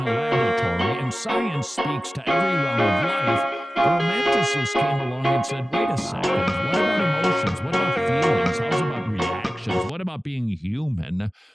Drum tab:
HH |--------|--------|--------|-x-x-x-x|
SD |--------|--------|--------|--r---r-|
BD |--------|--------|--------|--o---o-|

HH |-x-x-x-o|
SD |--r---r-|
BD |--o---o-|